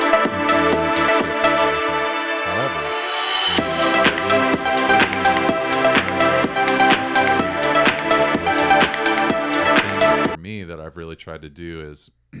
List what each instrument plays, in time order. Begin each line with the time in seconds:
Already playing: analog synth pad E3 A3 D4 A4 D5, supersaw synth D4 E4 A4 D5 E5, synth pluck E5, riser
0.01 open hi-hat
0.12 grand piano A3 D4 E4 A4, supersaw synth D4 E4 A4 D5 E5, synth pluck E5
0.25 kick
0.48 grand piano A3 D4 E4 A4, supersaw synth D4 E4 A4 D5 E5, synth pluck E5, open hi-hat
0.72 grand piano A3 D4 E4 A4, supersaw synth D4 E4 A4 D5 E5, synth pluck E5, kick
0.96 open hi-hat
1.08 grand piano A3 D4 E4 A4, supersaw synth D4 E4 A4 D5 E5, synth pluck E5
1.20 kick
1.43 grand piano A3 D4 E4 A4, supersaw synth D4 E4 A4 D5 E5, synth pluck E5, open hi-hat
2.63 reverse cymbal
3.58 analog synth bass C2, analog synth pad C3 E3 G3 E4 G4, supersaw synth C4 E4 G4 C5 E5, synth pluck E5, kick, crash, sub drop
3.82 open hi-hat
3.94 analog synth bass C2, supersaw synth C4 E4 G4 C5 E5, synth pluck E5
4.06 kick, clap
4.18 finger snap
4.30 analog synth bass C2, supersaw synth C4 E4 G4 C5 E5, synth pluck E5, open hi-hat
4.54 kick
4.65 analog synth bass C2, supersaw synth C4 E4 G4 C5 G5, synth pluck G5
4.77 open hi-hat
4.89 analog synth bass C2, supersaw synth C4 E4 G4 C5 G5, synth pluck G5
5.01 kick, clap
5.13 finger snap
5.25 analog synth bass C2, supersaw synth C4 E4 G4 C5 G5, synth pluck G5, open hi-hat
5.37 finger snap
5.49 analog synth bass C2, supersaw synth C4 E4 G4 C5 E5, analog synth pad D4, synth pluck E5, kick
5.73 open hi-hat
5.85 analog synth bass C2, supersaw synth C4 E4 G4 C5 E5, synth pluck E5
5.96 kick, clap
6.08 finger snap
6.20 analog synth bass C2, supersaw synth C4 E4 G4 C5 E5, synth pluck E5, open hi-hat
6.44 kick
6.56 analog synth bass C2, supersaw synth C4 E4 G4 C5 G5, synth pluck G5
6.68 finger snap, open hi-hat
6.80 analog synth bass C2, supersaw synth C4 E4 G4 C5 G5, synth pluck G5
6.92 kick, clap
7.15 analog synth bass C2, supersaw synth C4 E4 G4 C5 G5, synth pluck G5, open hi-hat
7.27 finger snap
7.39 analog synth bass D2, analog synth pad D3 E3 A3 E4 A4, supersaw synth D4 E4 A4 D5 E5, synth pluck E5, kick
7.63 open hi-hat
7.75 analog synth bass D2, supersaw synth D4 E4 A4 D5 E5, synth pluck E5
7.87 kick, clap
7.99 finger snap
8.11 analog synth bass D2, supersaw synth D4 E4 A4 D5 E5, synth pluck E5, open hi-hat
8.35 kick
8.46 analog synth bass D2, supersaw synth D4 E4 A4 D5 G5, synth pluck G5
8.58 open hi-hat
8.70 analog synth bass D2, supersaw synth D4 E4 A4 D5 G5, synth pluck G5
8.82 kick, clap
8.94 finger snap
9.06 analog synth bass D2, supersaw synth D4 E4 A4 D5 G5, synth pluck G5, open hi-hat
9.18 finger snap
9.30 analog synth bass D2, supersaw synth D4 E4 A4 D5 E5, analog synth pad D4, synth pluck E5, kick
9.53 open hi-hat
9.65 analog synth bass D2, supersaw synth D4 E4 A4 D5 E5, synth pluck E5
9.77 kick, clap
9.89 finger snap
10.01 analog synth bass D2, supersaw synth D4 E4 A4 D5 E5, synth pluck E5, open hi-hat
10.25 kick